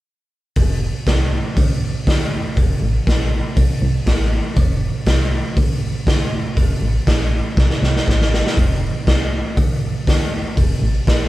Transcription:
0.56 0.92 F1 medium
0.56 kick loud
0.56 open hi-hat medium
1.07 1.42 C2 medium
1.07 kick loud
1.07 snare loud
1.07 open hi-hat medium
1.57 1.92 D2 medium
1.57 kick loud
1.57 open hi-hat medium
2.07 2.42 D2 loud
2.07 kick loud
2.07 snare loud
2.07 open hi-hat medium
2.57 2.74 F1 medium
2.57 kick loud
2.57 open hi-hat medium
2.82 3.00 A1 medium
3.07 3.42 A#1 medium
3.07 kick loud
3.07 snare medium
3.07 open hi-hat medium
3.57 3.74 C2 medium
3.57 kick loud
3.57 open hi-hat medium
3.82 3.99 C2 medium
4.06 4.41 A1 medium
4.06 kick loud
4.06 snare loud
4.06 open hi-hat medium
4.56 4.91 F1 loud
4.56 kick loud
4.56 open hi-hat medium
5.06 5.42 C2 loud
5.06 kick medium
5.06 snare loud
5.06 open hi-hat medium
5.57 5.92 D2 medium
5.57 kick loud
5.57 open hi-hat medium
6.07 6.41 D2 medium
6.07 kick loud
6.07 snare loud
6.07 open hi-hat medium
6.57 6.74 F1 medium
6.57 kick loud
6.57 open hi-hat medium
6.82 6.99 A1 medium
7.07 7.42 A#1 medium
7.07 kick loud
7.07 snare medium
7.07 open hi-hat soft
7.57 7.74 C2 medium
7.57 kick loud
7.57 snare medium
7.71 snare soft
7.82 7.99 C2 medium
7.82 snare medium
7.97 snare medium
8.08 8.42 A1 medium
8.08 kick loud
8.08 snare medium
8.22 snare medium
8.34 snare medium
8.47 snare medium
8.57 8.92 F1 medium
8.57 kick loud
8.57 open hi-hat medium
9.07 9.42 C2 medium
9.07 kick medium
9.07 snare loud
9.07 open hi-hat soft
9.57 9.92 D2 medium
9.57 kick loud
9.57 open hi-hat medium
10.07 10.42 D2 medium
10.07 kick loud
10.07 snare loud
10.07 open hi-hat medium
10.57 10.75 F1 medium
10.57 kick loud
10.57 open hi-hat medium
10.82 10.99 A1 medium
11.07 11.28 A#1 medium
11.07 kick loud
11.07 snare loud
11.07 open hi-hat medium

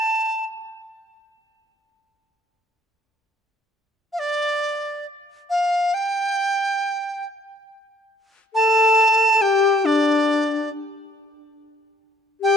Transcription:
0.00 0.45 A5 medium
4.13 4.21 F5 medium
4.19 5.06 D5 medium
5.50 5.95 F5 medium
5.94 7.25 G5 medium
8.54 9.35 A4 medium
8.54 9.43 A5 medium
9.35 9.43 A4 medium
9.41 9.86 G4 medium
9.41 9.87 G5 medium
9.85 10.69 D4 medium
9.85 10.70 D5 medium
12.41 12.56 G4 medium
12.41 12.56 G5 medium

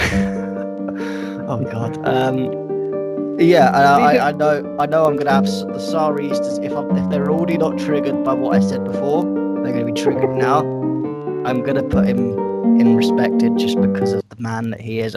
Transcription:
0.11 1.80 G2 soft
0.36 0.99 A#4 soft
0.56 0.91 D5 soft
0.79 1.41 D4 soft
1.00 1.64 A#4 soft
1.22 1.84 D5 soft
1.43 1.84 D4 soft
1.65 1.84 A#4 soft
1.84 3.53 D#3 soft
2.06 2.68 G4 soft
2.26 2.60 D5 soft
2.47 3.16 D4 soft
2.69 3.37 G4 soft
2.93 3.58 D5 soft
3.17 3.59 D4 soft
3.38 3.58 G4 soft
3.59 5.24 F#2 medium
3.81 4.01 A4 soft
4.02 4.35 D5 medium
4.22 4.85 D4 soft
4.44 5.06 A4 soft
4.64 5.27 D5 soft
4.87 5.27 D4 soft
5.08 5.27 A4 soft
5.29 6.89 G2 medium
5.48 6.09 A#4 soft
5.68 6.01 D5 medium
5.88 6.49 D4 soft
6.10 6.70 A#4 soft
6.31 6.92 D5 soft
6.50 6.91 D4 soft
6.71 6.91 A#4 soft
6.89 8.46 F#2 medium
7.11 7.70 C5 medium
7.31 7.64 D5 medium
7.52 8.11 D4 soft
7.71 8.30 C5 soft
7.91 8.51 D5 medium
8.12 8.52 D4 soft
8.32 8.52 C5 medium
8.51 10.11 G2 medium
8.71 9.35 A#4 medium
8.94 9.27 D5 medium
9.14 9.72 D4 medium
9.36 9.94 A#4 soft
9.56 10.16 D5 medium
9.73 10.14 D4 soft
9.95 10.15 A#4 soft
10.15 10.99 C3 medium
10.37 11.02 G4 medium
10.59 10.93 D#5 medium
10.82 11.03 D#4 soft
11.04 11.92 D3 medium
11.27 11.95 F#4 soft
11.48 11.85 C5 medium
11.71 11.94 C4 soft
11.92 13.75 G2 medium
12.17 12.84 G4 soft
12.38 12.77 A#4 soft
12.63 13.31 A#3 soft
12.86 13.55 G4 soft
13.09 13.81 A#4 soft
13.32 13.81 A#3 soft
13.56 13.81 G4 soft
13.76 14.21 G2 medium
14.01 14.21 G4 medium

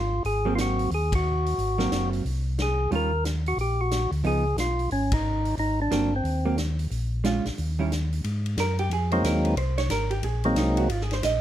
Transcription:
0.00 0.21 G#1 medium
0.00 0.23 F4 medium
0.24 0.88 G#1 medium
0.24 0.54 G#4 loud
0.24 open hi-hat soft
0.45 0.89 F#3 medium
0.45 0.89 A#3 medium
0.45 0.89 C4 medium
0.55 0.59 F4 medium
0.55 snare medium
0.55 closed hi-hat soft
0.61 0.90 F#4 medium
0.79 open hi-hat soft
0.91 1.54 D#2 medium
0.91 1.14 G#4 medium
0.91 open hi-hat soft
1.12 2.10 F#4 medium
1.12 kick medium
1.12 ride medium
1.46 open hi-hat soft
1.58 1.89 G#1 medium
1.58 open hi-hat soft
1.78 2.22 F#3 medium
1.78 2.22 A#3 medium
1.78 2.22 C4 medium
1.78 snare medium
1.91 2.22 F#1 medium
1.91 snare medium
1.91 closed hi-hat soft
2.13 open hi-hat soft
2.25 2.88 C2 medium
2.25 open hi-hat soft
2.59 2.91 G#4 medium
2.59 snare medium
2.59 closed hi-hat soft
2.91 3.54 D#2 medium
2.91 3.10 D#3 medium
2.91 3.10 G3 medium
2.91 3.10 C#4 medium
2.91 3.11 F4 medium
2.91 open hi-hat soft
2.96 3.24 A#4 loud
3.25 snare medium
3.25 closed hi-hat soft
3.46 3.58 F#4 medium
3.46 open hi-hat soft
3.57 4.08 A#1 medium
3.57 open hi-hat soft
3.61 3.81 G4 medium
3.81 4.11 F#4 medium
3.91 snare medium
3.91 closed hi-hat soft
4.12 4.23 D2 medium
4.12 open hi-hat soft
4.24 4.55 C#2 medium
4.24 4.43 F3 soft
4.24 4.43 B3 medium
4.24 4.43 D#4 medium
4.24 4.57 G#4 loud
4.24 open hi-hat soft
4.56 4.88 B1 medium
4.56 4.90 F4 medium
4.56 snare medium
4.56 closed hi-hat soft
4.79 open hi-hat soft
4.91 5.54 G#1 medium
4.91 5.13 C#4 medium
4.91 open hi-hat soft
5.12 5.55 D#4 medium
5.12 kick medium
5.12 ride medium
5.45 open hi-hat soft
5.58 5.89 G#1 medium
5.58 5.80 D#4 medium
5.58 open hi-hat soft
5.82 6.14 D4 medium
5.91 6.22 G1 medium
5.91 6.10 F#3 medium
5.91 6.10 A#3 medium
5.91 6.10 C4 medium
5.91 snare medium
5.91 closed hi-hat soft
6.16 6.57 C4 medium
6.24 6.87 D#2 medium
6.24 open hi-hat soft
6.45 6.56 F#3 soft
6.45 6.57 A#3 medium
6.45 6.57 C4 soft
6.58 snare medium
6.58 closed hi-hat soft
6.79 open hi-hat soft
6.91 7.41 A#1 medium
6.91 open hi-hat soft
7.24 7.43 G#3 medium
7.24 7.43 C#4 medium
7.24 7.44 F4 medium
7.24 snare medium
7.24 closed hi-hat soft
7.45 7.51 A#1 soft
7.45 snare soft
7.45 open hi-hat soft
7.58 8.21 D#2 medium
7.58 open hi-hat soft
7.79 7.90 D#3 medium
7.79 7.90 G3 medium
7.79 7.90 C#4 medium
7.79 7.91 E4 medium
7.92 snare medium
7.92 closed hi-hat soft
8.12 open hi-hat soft
8.24 8.57 G#2 medium
8.24 ride medium
8.46 ride soft
8.57 8.90 F#2 medium
8.57 8.79 A#4 medium
8.57 snare medium
8.57 hi-hat pedal medium
8.57 ride medium
8.79 8.91 G4 medium
8.79 ride soft
8.90 9.23 F2 medium
8.90 9.12 G#4 medium
8.90 ride medium
9.11 9.55 F#3 medium
9.11 9.55 G#3 medium
9.11 9.56 A#3 medium
9.11 9.56 C4 medium
9.11 9.55 D#4 medium
9.11 9.24 C5 medium
9.11 ride soft
9.23 9.56 D#2 medium
9.23 9.45 A#4 medium
9.23 snare medium
9.23 hi-hat pedal medium
9.23 ride medium
9.45 9.57 B4 medium
9.45 ride soft
9.56 9.89 C2 medium
9.56 9.77 C5 medium
9.56 ride medium
9.78 9.90 C#5 loud
9.78 snare soft
9.78 ride soft
9.89 10.22 G#1 medium
9.89 10.11 A#4 medium
9.89 snare medium
9.89 hi-hat pedal soft
9.89 ride medium
10.11 10.23 G4 medium
10.11 ride soft
10.23 10.56 A#1 medium
10.23 10.44 G#4 medium
10.23 ride medium
10.44 10.88 F#3 medium
10.44 10.88 G#3 medium
10.44 10.88 A#3 medium
10.44 10.88 C4 medium
10.44 10.57 C4 soft
10.44 10.88 D#4 medium
10.44 ride soft
10.56 10.89 C2 medium
10.56 10.78 D#4 medium
10.56 snare medium
10.56 hi-hat pedal medium
10.56 ride medium
10.77 10.91 F#4 medium
10.77 ride medium
10.89 11.22 G#1 medium
10.89 11.03 F4 medium
10.89 ride medium
11.01 11.13 G#4 medium
11.01 snare soft
11.11 11.24 C5 medium
11.11 snare soft
11.11 ride soft
11.23 11.40 A#1 medium
11.23 11.40 D#5 loud
11.23 snare medium
11.23 hi-hat pedal medium
11.23 ride medium

